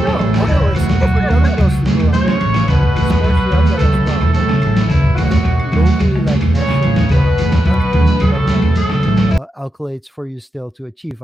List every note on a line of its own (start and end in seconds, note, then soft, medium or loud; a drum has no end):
0.00 0.43 A2 medium
0.00 0.10 G#4 medium
0.00 0.44 A4 loud
0.00 0.45 A4 medium
0.06 muted fingered electric bass stroke soft
0.06 muted clean electric guitar stroke medium
0.06 snare medium
0.06 high conga medium
0.19 0.44 A1 medium
0.19 0.37 A3 medium
0.19 0.37 B3 medium
0.19 0.37 E4 medium
0.19 0.37 G#4 medium
0.19 ride bell medium
0.19 low conga medium
0.19 claves medium
0.19 shekere soft
0.34 0.41 E3 medium
0.34 snare medium
0.34 ride bell medium
0.34 high conga medium
0.34 shekere medium
0.47 0.84 F#1 loud
0.47 0.73 E2 medium
0.47 0.62 C#3 medium
0.47 0.74 E4 loud
0.47 0.74 E4 medium
0.47 kick loud
0.47 ride bell medium
0.47 shekere medium
0.62 kick medium
0.75 1.82 F#2 medium
0.75 0.89 E3 medium
0.75 0.92 A3 medium
0.75 0.92 B3 medium
0.75 0.93 E4 medium
0.75 1.82 F#4 medium
0.75 1.83 F#4 medium
0.75 0.93 G#4 medium
0.75 ride bell medium
0.75 claves medium
0.75 shekere medium
0.89 1.14 E1 loud
0.89 kick medium
0.89 snare medium
0.89 high conga loud
0.89 shekere medium
1.03 1.17 F#3 medium
1.03 kick medium
1.03 ride bell soft
1.03 high conga medium
1.03 shekere soft
1.17 claves medium
1.29 1.42 D#2 medium
1.29 1.47 A3 medium
1.29 1.47 B3 medium
1.29 1.48 E4 medium
1.29 1.48 G#4 medium
1.29 muted clean electric guitar stroke medium
1.29 snare soft
1.29 ride bell medium
1.29 high conga medium
1.29 low conga medium
1.29 shekere soft
1.45 snare soft
1.45 ride bell medium
1.45 shekere medium
1.58 1.95 C#2 loud
1.58 1.65 F#3 medium
1.58 kick medium
1.58 ride bell medium
1.58 claves medium
1.58 shekere medium
1.72 1.86 F#3 medium
1.72 snare soft
1.85 2.02 A3 medium
1.85 2.03 B3 medium
1.85 2.03 E4 medium
1.85 2.03 G#4 medium
1.85 snare medium
1.85 ride bell medium
1.85 high conga medium
1.85 shekere medium
1.99 2.11 E1 medium
1.99 2.14 E3 medium
1.99 ride bell medium
1.99 claves medium
1.99 shekere soft
2.13 2.65 C#3 loud
2.13 2.30 A3 medium
2.13 2.31 B3 medium
2.13 2.31 E4 medium
2.13 2.31 G#4 medium
2.13 2.69 C#5 loud
2.13 2.70 C#5 loud
2.13 ride bell medium
2.13 high conga medium
2.13 low conga medium
2.13 shekere loud
2.27 muted fingered electric bass stroke soft
2.27 muted clean electric guitar stroke medium
2.27 snare medium
2.41 2.66 A1 medium
2.41 2.58 A3 medium
2.41 muted clean electric guitar stroke medium
2.41 ride bell medium
2.41 low conga medium
2.41 claves medium
2.41 shekere soft
2.54 2.62 E3 medium
2.54 snare medium
2.54 ride bell medium
2.54 high conga medium
2.54 shekere medium
2.66 3.05 F#1 medium
2.66 3.21 B2 loud
2.66 2.83 C#3 medium
2.66 3.22 B4 loud
2.66 3.23 B4 loud
2.66 kick medium
2.66 ride bell medium
2.66 shekere medium
2.83 kick medium
2.96 3.11 E3 medium
2.96 3.11 A3 medium
2.96 3.11 B3 medium
2.96 3.10 E4 medium
2.96 3.09 G#4 medium
2.96 ride bell medium
2.96 claves medium
2.96 shekere medium
3.10 3.35 E1 medium
3.10 3.28 B3 soft
3.10 3.27 E4 soft
3.10 3.27 G#4 soft
3.10 kick medium
3.10 snare medium
3.10 ride bell medium
3.10 high conga loud
3.10 shekere medium
3.22 3.74 B2 loud
3.22 3.39 F#3 medium
3.22 3.75 B4 loud
3.22 3.75 B4 medium
3.22 kick medium
3.22 snare soft
3.22 ride bell soft
3.22 shekere soft
3.37 claves medium
3.52 3.64 D#2 loud
3.52 3.66 E3 medium
3.52 3.69 A3 medium
3.52 3.69 B3 medium
3.52 3.69 E4 medium
3.52 3.69 G#4 medium
3.52 ride bell medium
3.52 high conga medium
3.52 low conga medium
3.52 shekere soft
3.66 snare soft
3.66 shekere medium
3.77 4.16 C#2 loud
3.77 4.30 A2 medium
3.77 3.87 F#3 medium
3.77 4.30 A4 loud
3.77 4.30 A4 medium
3.77 kick medium
3.77 ride bell medium
3.77 claves medium
3.77 shekere medium
3.92 4.08 F#3 medium
3.92 high conga medium
4.06 4.24 A3 medium
4.06 4.24 B3 medium
4.06 4.24 E4 medium
4.06 4.24 G#4 medium
4.06 snare medium
4.06 ride bell medium
4.06 high conga medium
4.06 shekere medium
4.21 4.33 E1 medium
4.21 4.36 E3 medium
4.21 claves medium
4.21 shekere soft
4.32 4.85 A2 medium
4.32 4.52 A3 medium
4.32 4.52 B3 medium
4.32 4.52 E4 medium
4.32 4.52 G#4 medium
4.32 4.85 A4 loud
4.32 4.85 A4 medium
4.32 snare soft
4.32 ride bell medium
4.32 high conga medium
4.32 low conga medium
4.32 shekere medium
4.48 4.64 C#3 medium
4.48 muted fingered electric bass stroke soft
4.48 snare medium
4.48 high conga medium
4.62 4.87 A1 medium
4.62 4.79 A3 medium
4.62 4.79 E4 medium
4.62 4.80 G#4 medium
4.62 ride bell soft
4.62 low conga medium
4.62 claves medium
4.62 shekere soft
4.77 4.84 E3 medium
4.77 snare medium
4.77 ride bell soft
4.77 high conga medium
4.77 shekere medium
4.88 5.27 F#1 medium
4.88 5.15 E2 medium
4.88 5.04 C#3 medium
4.88 5.17 E4 loud
4.88 5.19 E4 medium
4.88 kick medium
4.88 ride bell medium
4.88 shekere medium
5.04 kick medium
5.16 6.27 F#2 medium
5.16 5.32 E3 medium
5.16 5.34 A3 medium
5.16 5.35 B3 medium
5.16 6.27 F#4 medium
5.16 6.28 F#4 medium
5.16 5.35 G#4 medium
5.16 snare soft
5.16 ride bell medium
5.16 claves medium
5.16 shekere medium
5.31 5.56 E1 medium
5.31 kick medium
5.31 snare medium
5.31 high conga loud
5.31 shekere medium
5.44 muted clean electric guitar stroke medium
5.44 ride bell soft
5.44 high conga medium
5.44 shekere soft
5.60 claves medium
5.72 5.86 D#2 medium
5.72 5.87 E3 medium
5.72 5.90 A3 medium
5.72 5.90 B3 medium
5.72 5.90 E4 medium
5.72 5.90 G#4 medium
5.72 snare soft
5.72 ride bell medium
5.72 high conga medium
5.72 low conga medium
5.72 shekere soft
5.86 snare soft
5.86 ride bell soft
5.86 shekere medium
6.00 6.37 C#2 loud
6.00 6.08 F#3 medium
6.00 kick medium
6.00 ride bell medium
6.00 claves medium
6.00 shekere medium
6.16 6.29 G#3 medium
6.27 6.45 A3 medium
6.27 6.45 B3 medium
6.27 6.45 G#4 medium
6.27 snare medium
6.27 ride bell medium
6.27 high conga medium
6.27 shekere medium
6.41 6.54 E1 medium
6.41 6.57 E3 medium
6.41 snare soft
6.41 ride bell medium
6.41 claves medium
6.41 shekere soft
6.55 7.07 C#3 medium
6.55 6.72 A3 medium
6.55 6.72 B3 medium
6.55 6.73 E4 medium
6.55 6.73 G#4 medium
6.55 7.08 C#5 medium
6.55 7.08 C#5 loud
6.55 ride bell medium
6.55 high conga medium
6.55 shekere medium
6.69 6.85 C#3 medium
6.69 muted fingered electric bass stroke soft
6.69 snare medium
6.82 7.08 A1 medium
6.82 7.00 A3 medium
6.82 7.00 B3 medium
6.82 7.00 E4 medium
6.82 7.00 G#4 medium
6.82 ride bell medium
6.82 low conga medium
6.82 claves medium
6.82 shekere soft
6.96 7.05 E3 medium
6.96 kick medium
6.96 snare medium
6.96 ride bell medium
6.96 shekere medium
7.09 7.47 F#1 medium
7.09 7.62 B2 medium
7.09 7.26 C#3 medium
7.09 7.63 B4 loud
7.09 kick loud
7.09 ride bell medium
7.09 shekere medium
7.13 7.64 B4 medium
7.24 kick medium
7.38 7.53 E3 medium
7.38 7.55 A3 soft
7.38 7.55 B3 medium
7.38 7.56 G#4 medium
7.38 muted clean electric guitar stroke medium
7.38 ride bell medium
7.38 claves medium
7.38 shekere medium
7.52 7.77 E1 medium
7.52 kick medium
7.52 snare medium
7.52 ride bell medium
7.52 high conga loud
7.52 shekere medium
7.65 8.17 B2 medium
7.65 7.81 F#3 medium
7.65 8.18 B4 loud
7.65 kick medium
7.65 ride bell medium
7.65 shekere soft
7.69 8.19 B4 medium
7.80 claves medium
7.93 8.06 D#2 loud
7.93 8.08 E3 medium
7.93 8.10 A3 medium
7.93 8.10 B3 medium
7.93 8.10 E4 medium
7.93 8.11 G#4 medium
7.93 ride bell medium
7.93 high conga medium
7.93 low conga medium
7.93 shekere soft
8.06 shekere medium
8.19 8.58 C#2 loud
8.19 8.71 A2 medium
8.19 8.29 F#3 medium
8.19 8.72 A4 loud
8.19 kick medium
8.19 ride bell medium
8.19 claves medium
8.19 shekere medium
8.23 8.74 A4 medium
8.36 8.50 F#3 medium
8.47 8.65 A3 medium
8.47 8.66 B3 medium
8.47 8.66 E4 medium
8.47 8.66 G#4 medium
8.47 snare medium
8.47 ride bell medium
8.47 high conga medium
8.47 shekere medium
8.62 8.74 E1 medium
8.62 8.77 E3 medium
8.62 claves medium
8.62 shekere soft
8.75 9.27 A2 medium
8.75 9.28 A4 medium
8.75 9.28 A4 loud
8.75 ride bell medium
8.75 high conga medium
8.75 low conga medium
8.75 shekere loud
8.90 9.05 C#3 medium
8.90 muted fingered electric bass stroke soft
8.90 snare medium
8.90 high conga medium
9.03 9.28 A1 medium
9.03 9.20 A3 medium
9.03 9.21 B3 medium
9.03 9.21 E4 medium
9.03 9.21 G#4 medium
9.03 snare soft
9.03 ride bell soft
9.03 low conga medium
9.03 claves medium
9.03 shekere soft
9.17 9.25 E3 medium
9.17 snare medium
9.17 ride bell soft
9.17 high conga medium
9.17 shekere medium
9.31 9.38 F#1 medium
9.31 9.38 E2 medium
9.31 9.38 E4 loud
9.31 9.38 E4 medium
9.31 muted clean electric guitar stroke medium
9.31 kick loud
9.31 ride bell soft
9.31 shekere medium